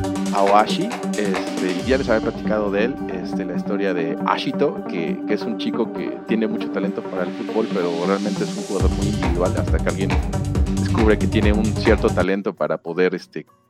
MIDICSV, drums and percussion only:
0, 0, Header, 1, 2, 480
1, 0, Start_track
1, 0, Tempo, 437956
1, 44, Time_signature, 4, 2, 24, 8
1, 13413, End_track
2, 0, Start_track
2, 0, Title_t, "Drums"
2, 44, Note_on_c, 9, 42, 68
2, 51, Note_off_c, 9, 42, 0
2, 51, Note_on_c, 9, 42, 87
2, 160, Note_off_c, 9, 42, 0
2, 169, Note_on_c, 9, 38, 53
2, 169, Note_on_c, 9, 42, 68
2, 278, Note_off_c, 9, 38, 0
2, 279, Note_off_c, 9, 42, 0
2, 279, Note_on_c, 9, 46, 73
2, 283, Note_off_c, 9, 46, 0
2, 283, Note_on_c, 9, 46, 101
2, 287, Note_on_c, 9, 38, 105
2, 393, Note_off_c, 9, 46, 0
2, 396, Note_off_c, 9, 38, 0
2, 409, Note_on_c, 9, 38, 116
2, 410, Note_on_c, 9, 42, 68
2, 411, Note_on_c, 9, 46, 68
2, 517, Note_off_c, 9, 38, 0
2, 517, Note_on_c, 9, 38, 115
2, 519, Note_off_c, 9, 42, 0
2, 521, Note_off_c, 9, 46, 0
2, 524, Note_on_c, 9, 39, 127
2, 524, Note_on_c, 9, 42, 68
2, 525, Note_off_c, 9, 42, 0
2, 525, Note_on_c, 9, 42, 86
2, 626, Note_off_c, 9, 38, 0
2, 633, Note_off_c, 9, 39, 0
2, 634, Note_off_c, 9, 42, 0
2, 649, Note_on_c, 9, 42, 68
2, 759, Note_off_c, 9, 42, 0
2, 763, Note_on_c, 9, 46, 104
2, 768, Note_on_c, 9, 42, 64
2, 873, Note_off_c, 9, 46, 0
2, 877, Note_off_c, 9, 42, 0
2, 890, Note_on_c, 9, 42, 69
2, 999, Note_off_c, 9, 42, 0
2, 1004, Note_on_c, 9, 39, 65
2, 1004, Note_on_c, 9, 42, 67
2, 1006, Note_off_c, 9, 42, 0
2, 1006, Note_on_c, 9, 42, 91
2, 1113, Note_off_c, 9, 39, 0
2, 1116, Note_off_c, 9, 42, 0
2, 1130, Note_on_c, 9, 42, 66
2, 1239, Note_off_c, 9, 42, 0
2, 1244, Note_on_c, 9, 46, 103
2, 1247, Note_on_c, 9, 42, 71
2, 1250, Note_on_c, 9, 38, 41
2, 1353, Note_off_c, 9, 46, 0
2, 1357, Note_off_c, 9, 42, 0
2, 1359, Note_off_c, 9, 38, 0
2, 1366, Note_on_c, 9, 38, 37
2, 1370, Note_on_c, 9, 42, 68
2, 1476, Note_off_c, 9, 38, 0
2, 1479, Note_off_c, 9, 42, 0
2, 1484, Note_on_c, 9, 38, 109
2, 1484, Note_on_c, 9, 39, 127
2, 1484, Note_on_c, 9, 42, 82
2, 1593, Note_off_c, 9, 39, 0
2, 1594, Note_off_c, 9, 38, 0
2, 1594, Note_off_c, 9, 42, 0
2, 1609, Note_on_c, 9, 38, 52
2, 1610, Note_off_c, 9, 38, 0
2, 1610, Note_on_c, 9, 38, 52
2, 1610, Note_on_c, 9, 42, 66
2, 1720, Note_off_c, 9, 38, 0
2, 1720, Note_off_c, 9, 42, 0
2, 1722, Note_on_c, 9, 42, 71
2, 1724, Note_on_c, 9, 38, 79
2, 1724, Note_on_c, 9, 46, 102
2, 1832, Note_off_c, 9, 42, 0
2, 1833, Note_off_c, 9, 38, 0
2, 1833, Note_off_c, 9, 46, 0
2, 1849, Note_on_c, 9, 38, 39
2, 1850, Note_off_c, 9, 38, 0
2, 1850, Note_on_c, 9, 38, 80
2, 1850, Note_on_c, 9, 42, 67
2, 1959, Note_off_c, 9, 38, 0
2, 1959, Note_off_c, 9, 42, 0
2, 1964, Note_on_c, 9, 49, 81
2, 2073, Note_off_c, 9, 49, 0
2, 9643, Note_on_c, 9, 42, 83
2, 9644, Note_off_c, 9, 42, 0
2, 9644, Note_on_c, 9, 36, 119
2, 9644, Note_on_c, 9, 42, 69
2, 9644, Note_on_c, 9, 49, 104
2, 9754, Note_off_c, 9, 36, 0
2, 9754, Note_off_c, 9, 42, 0
2, 9754, Note_off_c, 9, 49, 0
2, 9770, Note_on_c, 9, 42, 69
2, 9770, Note_on_c, 9, 45, 62
2, 9773, Note_on_c, 9, 38, 60
2, 9879, Note_off_c, 9, 42, 0
2, 9879, Note_off_c, 9, 45, 0
2, 9883, Note_off_c, 9, 38, 0
2, 9884, Note_on_c, 9, 46, 107
2, 9895, Note_on_c, 9, 42, 69
2, 9993, Note_off_c, 9, 46, 0
2, 10004, Note_off_c, 9, 42, 0
2, 10009, Note_on_c, 9, 42, 70
2, 10013, Note_off_c, 9, 42, 0
2, 10013, Note_on_c, 9, 42, 47
2, 10117, Note_on_c, 9, 38, 125
2, 10122, Note_off_c, 9, 42, 0
2, 10122, Note_on_c, 9, 46, 84
2, 10124, Note_on_c, 9, 36, 116
2, 10124, Note_on_c, 9, 39, 127
2, 10124, Note_on_c, 9, 42, 73
2, 10124, Note_on_c, 9, 45, 67
2, 10226, Note_off_c, 9, 38, 0
2, 10231, Note_off_c, 9, 46, 0
2, 10233, Note_off_c, 9, 39, 0
2, 10233, Note_off_c, 9, 42, 0
2, 10233, Note_off_c, 9, 45, 0
2, 10234, Note_off_c, 9, 36, 0
2, 10249, Note_on_c, 9, 42, 71
2, 10359, Note_off_c, 9, 42, 0
2, 10363, Note_on_c, 9, 46, 104
2, 10366, Note_on_c, 9, 42, 63
2, 10473, Note_off_c, 9, 46, 0
2, 10476, Note_off_c, 9, 42, 0
2, 10490, Note_on_c, 9, 42, 69
2, 10490, Note_on_c, 9, 45, 65
2, 10599, Note_off_c, 9, 42, 0
2, 10599, Note_off_c, 9, 45, 0
2, 10603, Note_on_c, 9, 42, 70
2, 10604, Note_on_c, 9, 36, 120
2, 10606, Note_off_c, 9, 42, 0
2, 10606, Note_on_c, 9, 42, 81
2, 10714, Note_off_c, 9, 36, 0
2, 10715, Note_off_c, 9, 42, 0
2, 10729, Note_on_c, 9, 42, 69
2, 10839, Note_off_c, 9, 42, 0
2, 10841, Note_on_c, 9, 42, 75
2, 10843, Note_on_c, 9, 45, 63
2, 10843, Note_on_c, 9, 46, 107
2, 10951, Note_off_c, 9, 42, 0
2, 10953, Note_off_c, 9, 45, 0
2, 10953, Note_off_c, 9, 46, 0
2, 10970, Note_on_c, 9, 42, 68
2, 11079, Note_off_c, 9, 42, 0
2, 11081, Note_on_c, 9, 38, 112
2, 11082, Note_on_c, 9, 42, 86
2, 11083, Note_off_c, 9, 42, 0
2, 11083, Note_on_c, 9, 39, 127
2, 11083, Note_on_c, 9, 42, 74
2, 11084, Note_on_c, 9, 36, 124
2, 11190, Note_off_c, 9, 38, 0
2, 11193, Note_off_c, 9, 36, 0
2, 11193, Note_off_c, 9, 39, 0
2, 11193, Note_off_c, 9, 42, 0
2, 11209, Note_on_c, 9, 42, 72
2, 11209, Note_on_c, 9, 45, 66
2, 11213, Note_off_c, 9, 42, 0
2, 11213, Note_on_c, 9, 42, 44
2, 11318, Note_off_c, 9, 42, 0
2, 11318, Note_on_c, 9, 42, 72
2, 11319, Note_off_c, 9, 45, 0
2, 11323, Note_on_c, 9, 46, 105
2, 11428, Note_off_c, 9, 42, 0
2, 11433, Note_off_c, 9, 46, 0
2, 11449, Note_on_c, 9, 42, 69
2, 11559, Note_off_c, 9, 42, 0
2, 11563, Note_on_c, 9, 42, 69
2, 11563, Note_on_c, 9, 45, 64
2, 11564, Note_on_c, 9, 36, 122
2, 11566, Note_off_c, 9, 42, 0
2, 11566, Note_on_c, 9, 42, 99
2, 11673, Note_off_c, 9, 36, 0
2, 11673, Note_off_c, 9, 45, 0
2, 11675, Note_off_c, 9, 42, 0
2, 11683, Note_on_c, 9, 38, 61
2, 11689, Note_on_c, 9, 42, 72
2, 11792, Note_off_c, 9, 38, 0
2, 11799, Note_off_c, 9, 42, 0
2, 11803, Note_on_c, 9, 46, 109
2, 11805, Note_on_c, 9, 42, 67
2, 11913, Note_off_c, 9, 46, 0
2, 11915, Note_off_c, 9, 42, 0
2, 11930, Note_on_c, 9, 42, 70
2, 11930, Note_on_c, 9, 45, 64
2, 11933, Note_on_c, 9, 38, 57
2, 12039, Note_off_c, 9, 42, 0
2, 12039, Note_off_c, 9, 45, 0
2, 12040, Note_on_c, 9, 42, 94
2, 12043, Note_off_c, 9, 38, 0
2, 12044, Note_off_c, 9, 42, 0
2, 12044, Note_on_c, 9, 36, 121
2, 12044, Note_on_c, 9, 39, 126
2, 12044, Note_on_c, 9, 42, 71
2, 12045, Note_on_c, 9, 38, 127
2, 12153, Note_off_c, 9, 36, 0
2, 12153, Note_off_c, 9, 39, 0
2, 12153, Note_off_c, 9, 42, 0
2, 12155, Note_off_c, 9, 38, 0
2, 12169, Note_on_c, 9, 42, 70
2, 12279, Note_off_c, 9, 42, 0
2, 12281, Note_on_c, 9, 42, 66
2, 12283, Note_on_c, 9, 45, 63
2, 12283, Note_on_c, 9, 46, 109
2, 12391, Note_off_c, 9, 42, 0
2, 12393, Note_off_c, 9, 45, 0
2, 12393, Note_off_c, 9, 46, 0
2, 12409, Note_on_c, 9, 42, 71
2, 12519, Note_off_c, 9, 42, 0
2, 12523, Note_on_c, 9, 39, 65
2, 12523, Note_on_c, 9, 42, 69
2, 12524, Note_on_c, 9, 36, 126
2, 12528, Note_off_c, 9, 42, 0
2, 12528, Note_on_c, 9, 42, 91
2, 12633, Note_off_c, 9, 39, 0
2, 12634, Note_off_c, 9, 36, 0
2, 12637, Note_off_c, 9, 42, 0
2, 12649, Note_on_c, 9, 42, 70
2, 12649, Note_on_c, 9, 45, 65
2, 12758, Note_off_c, 9, 42, 0
2, 12758, Note_off_c, 9, 45, 0
2, 12763, Note_on_c, 9, 46, 111
2, 12765, Note_on_c, 9, 38, 42
2, 12766, Note_on_c, 9, 42, 72
2, 12872, Note_off_c, 9, 46, 0
2, 12875, Note_off_c, 9, 38, 0
2, 12876, Note_off_c, 9, 42, 0
2, 12885, Note_on_c, 9, 38, 42
2, 12889, Note_on_c, 9, 42, 72
2, 12994, Note_off_c, 9, 38, 0
2, 12998, Note_off_c, 9, 42, 0
2, 12998, Note_on_c, 9, 42, 86
2, 13004, Note_off_c, 9, 42, 0
2, 13004, Note_on_c, 9, 36, 126
2, 13004, Note_on_c, 9, 39, 126
2, 13004, Note_on_c, 9, 42, 73
2, 13004, Note_on_c, 9, 45, 66
2, 13008, Note_on_c, 9, 38, 118
2, 13113, Note_off_c, 9, 39, 0
2, 13113, Note_off_c, 9, 42, 0
2, 13113, Note_off_c, 9, 45, 0
2, 13114, Note_off_c, 9, 36, 0
2, 13118, Note_off_c, 9, 38, 0
2, 13127, Note_on_c, 9, 38, 50
2, 13130, Note_on_c, 9, 42, 72
2, 13236, Note_off_c, 9, 38, 0
2, 13239, Note_off_c, 9, 42, 0
2, 13241, Note_on_c, 9, 42, 69
2, 13243, Note_on_c, 9, 46, 110
2, 13350, Note_off_c, 9, 42, 0
2, 13353, Note_off_c, 9, 46, 0
2, 13369, Note_on_c, 9, 38, 41
2, 13370, Note_on_c, 9, 42, 71
2, 13370, Note_on_c, 9, 45, 64
2, 13413, Note_off_c, 9, 38, 0
2, 13413, Note_off_c, 9, 42, 0
2, 13413, Note_off_c, 9, 45, 0
2, 13413, End_track
0, 0, End_of_file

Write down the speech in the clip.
Aoashi. Este, y ya les había platicado de él, este, la historia de Ashito, que, que es un chico que tiene mucho talento para el fútbol, pero realmente es un jugador muy individual, hasta que alguien descubre que tiene un cierto talento para poder este,